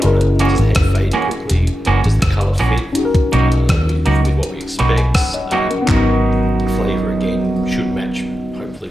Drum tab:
HH |xxxxxxxxxxxxxxxx|xxxxxxxxxxxxxxxx|----------------|
CP |----------------|----------------|x---------------|
SD |----r-------r---|----r-------r---|----------------|
BD |----o-------o---|-o--o-------o---|o---------------|